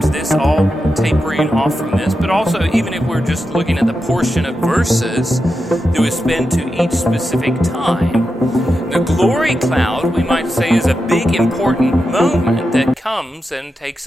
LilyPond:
\new Staff \with { instrumentName = "Analog synth bass" } { \clef bass \time 4/4 \key ees \major \tempo 4 = 111 ees,16 r16 ees16 ees,16 g,16 r16 ees,16 bes,16 ees,16 r16 ees16 bes,16 ees16 r16 g,16 g,16 | f,16 r16 f16 f,16 bes,16 r16 c16 c16 f,16 r16 f16 f,16 bes,16 r16 c16 c16 | f,16 r16 f16 f,16 bes,16 r16 c16 c16 f,16 r16 f16 f,16 bes,16 r16 c16 c16 | f,16 r16 f16 f,16 bes,16 r16 c16 c16 f,16 r16 f16 f,16 bes,16 r16 c16 c16 |
f,16 r16 f16 f,16 bes,16 r16 c16 c16 f,16 r16 f16 f,16 c'16 r16 bes,16 bes,16 | f,16 r16 f16 f,16 bes,16 r16 c16 c16 f,16 r16 f16 f,16 bes,16 r16 c16 c16 | }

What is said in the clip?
to this, all tapering off from this, but also, even if we're just looking at the portion of verses that was spent to each specific time, the glory cloud, we might say, is a big important moment that comes and takes